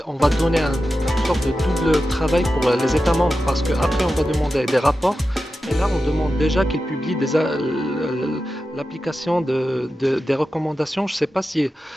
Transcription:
0.20 sub bass A1, ambient pad A3 C4 G4 B5, tine electric piano C4 E4 G4, felt piano A4, kick, closed hi-hat
0.25 tine electric piano B4
0.31 snare
0.39 closed hi-hat, shaker
0.56 felt piano A4, snare, closed hi-hat
0.66 snare, shaker
0.74 closed hi-hat, shaker
0.82 snare
0.91 felt piano C5, closed hi-hat
1.00 snare, shaker
1.05 tine electric piano C4 E4 G4, felt piano A5, kick, snare, closed hi-hat, shaker
1.11 tine electric piano B5
1.17 snare
1.25 sub bass C2, snare, closed hi-hat, open hi-hat
1.34 kick, snare, shaker
1.42 felt piano A4, closed hi-hat, shaker
1.57 tine electric piano C4 E4 G4, felt piano A4, kick, closed hi-hat
1.62 tine electric piano B4
1.69 snare
1.77 closed hi-hat, shaker
1.86 sub bass G1
1.94 felt piano A4, snare, closed hi-hat
2.03 shaker
2.10 kick, snare, closed hi-hat, open hi-hat, shaker
2.28 felt piano C5, closed hi-hat
2.37 snare, shaker
2.44 tine electric piano C4 E4 G4 B5, felt piano A5, kick, closed hi-hat, shaker
2.62 snare, closed hi-hat
2.72 shaker
2.78 tine electric piano C4 E4 G4 B4, felt piano A4, closed hi-hat, shaker
2.89 sub bass A1, snare, closed hi-hat
2.94 sub bass B1, tine electric piano D4 F#4 A4, ambient pad D4 C#5, felt piano A4, kick, closed hi-hat
2.99 tine electric piano C#5
3.06 snare
3.14 closed hi-hat, high bongo, shaker
3.31 felt piano A4, snare, closed hi-hat
3.40 snare, shaker
3.48 closed hi-hat, shaker
3.57 snare
3.65 felt piano B4, closed hi-hat
3.74 snare, shaker
3.80 tine electric piano D4 F#4 A4, felt piano A5, kick, snare, closed hi-hat, high bongo, shaker
3.85 tine electric piano C#5
3.92 snare
3.99 sub bass D2, snare, closed hi-hat, open hi-hat
4.09 kick, snare, shaker
4.16 felt piano A4, closed hi-hat, shaker
4.26 high bongo
4.33 kick, closed hi-hat
4.43 snare
4.51 closed hi-hat, shaker
4.68 snare, closed hi-hat
4.77 shaker
4.85 kick, snare, closed hi-hat, open hi-hat, shaker
5.02 closed hi-hat
5.10 snare, shaker
5.19 kick, closed hi-hat, shaker
5.36 snare, closed hi-hat
5.46 shaker
5.53 closed hi-hat, shaker
5.63 snare, closed hi-hat
5.67 sub bass A1, ambient pad A3 C4 G4 B4, tine electric piano C4 E4, felt piano A4, kick, crash
5.72 tine electric piano G4 B4

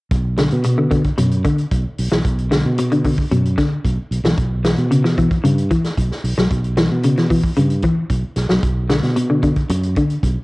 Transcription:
0.11 fingered electric bass B1, kick, closed hi-hat
0.38 clean electric guitar D3, snare, closed hi-hat
0.51 fingered electric bass B2, closed hi-hat
0.64 clean electric guitar B2, closed hi-hat
0.78 clean electric guitar D3
0.91 clean electric guitar D3, kick, closed hi-hat
1.04 muted fingered electric bass stroke, kick, closed hi-hat
1.18 fingered electric bass F#2, clean electric guitar B2, closed hi-hat
1.31 closed hi-hat
1.45 clean electric guitar D3, kick, closed hi-hat
1.58 closed hi-hat
1.71 fingered electric bass B1, kick, closed hi-hat
1.98 fingered electric bass B1, open hi-hat
2.12 fingered electric bass B1, clean electric guitar E3, snare, closed hi-hat
2.25 fingered electric bass B1, kick, closed hi-hat
2.38 closed hi-hat
2.51 clean electric guitar D3, snare, closed hi-hat
2.65 fingered electric bass B2
2.78 clean electric guitar B2, closed hi-hat
2.92 clean electric guitar D3, closed hi-hat
3.04 clean electric guitar D3, kick, open hi-hat
3.18 muted fingered electric bass stroke, kick
3.31 fingered electric bass F#2, clean electric guitar B2, closed hi-hat
3.46 closed hi-hat
3.58 clean electric guitar D3, kick, snare, closed hi-hat
3.85 fingered electric bass B1, kick, closed hi-hat
4.11 fingered electric bass B1, closed hi-hat
4.24 fingered electric bass B1, clean electric guitar E3, snare, closed hi-hat
4.38 fingered electric bass B1, kick, closed hi-hat
4.64 clean electric guitar E3, snare, closed hi-hat
4.78 fingered electric bass B2, closed hi-hat
4.91 clean electric guitar C#3, closed hi-hat
5.04 clean electric guitar E3, snare
5.18 clean electric guitar E3, kick, closed hi-hat
5.31 kick, closed hi-hat
5.44 fingered electric bass G2, clean electric guitar C#3, closed hi-hat
5.58 closed hi-hat
5.71 clean electric guitar E3, kick, closed hi-hat
5.84 snare, closed hi-hat
5.97 fingered electric bass B1, kick, closed hi-hat
6.11 snare
6.24 fingered electric bass B1, open hi-hat
6.38 fingered electric bass B1, clean electric guitar F#3, snare
6.51 fingered electric bass B1, kick, closed hi-hat
6.64 closed hi-hat
6.77 clean electric guitar E3, snare, closed hi-hat
6.91 fingered electric bass B2
7.03 clean electric guitar C#3, closed hi-hat
7.17 clean electric guitar E3, snare, closed hi-hat
7.30 clean electric guitar E3, kick, open hi-hat
7.44 kick
7.57 fingered electric bass G2, clean electric guitar C#3, closed hi-hat
7.70 closed hi-hat
7.82 clean electric guitar E3, kick, closed hi-hat
8.10 fingered electric bass B1, kick, closed hi-hat
8.36 fingered electric bass B1, snare, closed hi-hat
8.49 fingered electric bass B1, clean electric guitar F#3, snare, closed hi-hat
8.63 fingered electric bass B1, kick, closed hi-hat
8.89 clean electric guitar D3, snare, closed hi-hat
9.03 fingered electric bass B2, snare, closed hi-hat
9.16 clean electric guitar B2, closed hi-hat
9.30 clean electric guitar D3
9.43 clean electric guitar D3, kick, closed hi-hat
9.56 muted fingered electric bass stroke, kick, closed hi-hat
9.69 fingered electric bass F#2, muted clean electric guitar stroke, closed hi-hat
9.83 closed hi-hat
9.96 clean electric guitar D3, kick, closed hi-hat
10.10 closed hi-hat
10.23 fingered electric bass B1, kick, closed hi-hat

